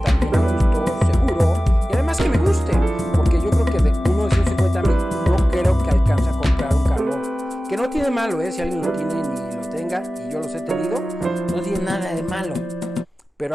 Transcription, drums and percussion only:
0.07 kick, clap, high bongo, shaker
0.22 cross-stick, low bongo, shaker
0.34 cross-stick, open hi-hat, shaker
0.48 shaker
0.60 kick, low conga, shaker
0.74 shaker
0.87 cross-stick, open hi-hat, low conga, shaker
1.01 cross-stick, shaker
1.13 kick, high bongo, shaker
1.28 cross-stick, shaker
1.40 open hi-hat, shaker
1.55 high bongo, shaker
1.66 kick, low conga, shaker
1.82 shaker
1.93 cross-stick, open hi-hat, low bongo, shaker
2.08 shaker
2.20 kick, clap, high bongo, shaker
2.34 cross-stick, low bongo, shaker
2.46 open hi-hat, shaker
2.60 shaker
2.73 kick, low conga, shaker
2.87 shaker
2.99 open hi-hat, low conga, shaker
3.14 shaker
3.26 kick, high bongo, shaker
3.40 shaker
3.52 open hi-hat, shaker
3.67 cross-stick, high bongo, shaker
3.79 kick, low conga, shaker
3.94 shaker
4.05 cross-stick, open hi-hat, low bongo, shaker
4.20 shaker
4.32 kick, clap, high bongo, shaker
4.46 cross-stick, low bongo, shaker
4.58 cross-stick, open hi-hat, shaker
4.73 shaker
4.85 kick, low conga, shaker
4.99 shaker
5.11 open hi-hat, low conga, shaker
5.26 cross-stick, shaker
5.38 kick, high bongo, shaker
5.52 cross-stick, shaker
5.65 mid tom, open hi-hat, shaker
5.79 high bongo, shaker
5.91 kick, low conga, shaker
6.06 mid tom, shaker
6.18 cross-stick, open hi-hat, high bongo, low bongo, shaker
6.33 shaker
6.44 kick, clap, high bongo, shaker
6.59 cross-stick, low bongo, shaker
6.71 open hi-hat, shaker
6.85 shaker
6.97 shaker
7.12 shaker
7.24 shaker
7.39 shaker
7.51 shaker
7.65 shaker
7.77 shaker
7.92 shaker
8.04 shaker
8.19 shaker
8.30 shaker
8.45 shaker
8.57 shaker
8.71 shaker
8.83 shaker
8.98 shaker
9.10 shaker
9.24 shaker
9.36 shaker
9.51 shaker
9.63 shaker
9.77 shaker
9.89 shaker
10.04 shaker
10.16 shaker
10.31 shaker
10.43 shaker
10.57 shaker
10.69 shaker
10.83 shaker
10.96 shaker
11.10 shaker
11.22 low conga, shaker
11.36 shaker
11.49 low bongo, low conga, shaker
11.63 shaker
11.75 high bongo, shaker
11.89 low bongo, shaker
12.02 shaker
12.16 high bongo, shaker
12.28 low conga, shaker
12.43 shaker
12.55 low bongo, shaker
12.70 shaker
12.82 high bongo, shaker
12.96 low bongo, shaker

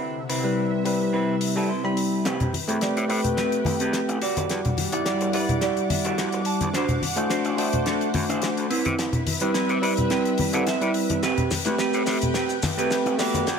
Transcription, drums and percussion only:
0.30 open hi-hat
0.85 open hi-hat
1.41 open hi-hat
1.97 open hi-hat
2.25 snare, closed hi-hat
2.40 closed hi-hat, low conga
2.53 open hi-hat, high conga
2.69 closed hi-hat
2.81 snare, closed hi-hat
2.97 closed hi-hat
3.10 open hi-hat
3.24 closed hi-hat, low conga
3.37 snare, closed hi-hat
3.52 closed hi-hat
3.65 open hi-hat, high conga
3.80 closed hi-hat
3.93 snare, closed hi-hat
4.09 closed hi-hat
4.22 open hi-hat
4.37 closed hi-hat, high conga
4.50 snare, closed hi-hat
4.65 closed hi-hat, low conga
4.77 open hi-hat, high conga
4.92 closed hi-hat
5.05 snare, closed hi-hat
5.21 closed hi-hat
5.33 open hi-hat
5.49 closed hi-hat, low conga
5.61 snare, closed hi-hat
5.77 closed hi-hat
5.90 open hi-hat, high conga
6.05 closed hi-hat
6.18 snare, closed hi-hat
6.32 closed hi-hat
6.45 open hi-hat
6.61 closed hi-hat, high conga
6.74 snare, closed hi-hat
6.88 closed hi-hat, low conga
7.02 open hi-hat, high conga
7.17 closed hi-hat
7.30 snare, closed hi-hat
7.45 closed hi-hat
7.58 open hi-hat
7.73 closed hi-hat, low conga
7.86 snare, closed hi-hat
8.01 closed hi-hat
8.14 open hi-hat, high conga
8.30 closed hi-hat
8.42 snare, closed hi-hat
8.57 closed hi-hat
8.71 open hi-hat
8.85 closed hi-hat, high conga
8.99 snare, closed hi-hat
9.12 closed hi-hat, low conga
9.27 open hi-hat, high conga
9.40 closed hi-hat
9.54 snare, closed hi-hat
9.69 closed hi-hat
9.83 open hi-hat
9.97 closed hi-hat, low conga
10.10 snare, closed hi-hat
10.25 closed hi-hat
10.38 open hi-hat, high conga
10.53 closed hi-hat
10.67 snare, closed hi-hat
10.81 closed hi-hat
10.94 open hi-hat
11.10 closed hi-hat, high conga
11.23 snare, closed hi-hat, shaker
11.38 closed hi-hat, low conga
11.51 snare, open hi-hat, high bongo, high conga, shaker
11.65 closed hi-hat, high bongo, shaker
11.78 snare, closed hi-hat, shaker
11.93 closed hi-hat, shaker
12.06 snare, open hi-hat, shaker
12.22 closed hi-hat, low conga, shaker
12.34 snare, closed hi-hat, shaker
12.49 closed hi-hat, shaker
12.62 snare, open hi-hat, high conga, shaker
12.79 closed hi-hat, shaker
12.91 snare, closed hi-hat, shaker
13.06 closed hi-hat, high bongo
13.19 snare, open hi-hat, shaker
13.34 closed hi-hat, high conga, shaker
13.47 snare, closed hi-hat, shaker

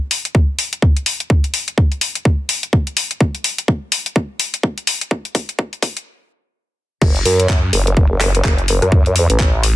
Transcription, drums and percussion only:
0.11 open hi-hat
0.25 closed hi-hat
0.35 kick
0.59 open hi-hat
0.73 closed hi-hat
0.82 kick
0.97 closed hi-hat
1.06 open hi-hat
1.20 closed hi-hat
1.30 kick
1.44 closed hi-hat
1.54 open hi-hat
1.68 closed hi-hat
1.78 kick
1.92 closed hi-hat
2.01 open hi-hat
2.15 closed hi-hat
2.25 kick
2.49 open hi-hat
2.63 closed hi-hat
2.73 kick
2.87 closed hi-hat
2.97 open hi-hat
3.11 closed hi-hat
3.21 kick
3.35 closed hi-hat
3.44 open hi-hat
3.58 closed hi-hat
3.68 kick
3.92 open hi-hat
4.06 closed hi-hat
4.16 kick
4.40 open hi-hat
4.54 closed hi-hat
4.63 kick
4.78 closed hi-hat
4.87 open hi-hat
5.01 closed hi-hat
5.11 kick
5.25 closed hi-hat
5.35 kick, open hi-hat
5.49 closed hi-hat
5.59 kick
5.73 closed hi-hat
5.82 kick, open hi-hat
5.97 closed hi-hat
7.02 kick, crash
7.16 closed hi-hat
7.25 open hi-hat
7.40 closed hi-hat
7.49 kick, clap
7.73 open hi-hat
7.87 closed hi-hat
7.97 kick
8.21 cross-stick, clap, open hi-hat
8.35 closed hi-hat
8.44 kick, clap
8.58 closed hi-hat
8.68 open hi-hat
8.82 cross-stick, closed hi-hat
8.92 kick
9.06 closed hi-hat
9.16 open hi-hat
9.30 closed hi-hat
9.40 kick, clap
9.63 open hi-hat

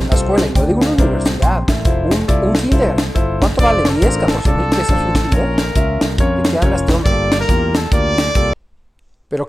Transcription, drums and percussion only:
0.12 kick, closed hi-hat
0.38 snare, closed hi-hat
0.55 kick, closed hi-hat
0.81 snare, closed hi-hat
0.98 kick, closed hi-hat
1.26 snare, closed hi-hat
1.42 kick, closed hi-hat
1.68 kick, snare, closed hi-hat
1.85 kick, closed hi-hat
2.11 snare, closed hi-hat
2.29 kick, closed hi-hat
2.55 snare, closed hi-hat
2.72 kick, closed hi-hat
2.98 snare, closed hi-hat
3.16 kick, closed hi-hat
3.42 kick, snare, closed hi-hat
3.59 kick, closed hi-hat
3.85 snare, closed hi-hat
4.02 kick, closed hi-hat
4.28 snare, closed hi-hat
4.45 kick, closed hi-hat
4.72 snare, closed hi-hat
4.88 kick, closed hi-hat
5.15 kick, snare, closed hi-hat
5.32 kick, closed hi-hat
5.58 snare, closed hi-hat
5.75 kick, closed hi-hat
6.01 snare, closed hi-hat
6.18 kick, closed hi-hat
6.45 snare, closed hi-hat
6.62 kick, closed hi-hat
6.88 kick, snare, closed hi-hat
7.06 kick, closed hi-hat
7.32 snare, closed hi-hat
7.49 kick, closed hi-hat
7.75 snare, closed hi-hat
7.92 kick, closed hi-hat
8.18 snare, closed hi-hat
8.35 kick, closed hi-hat

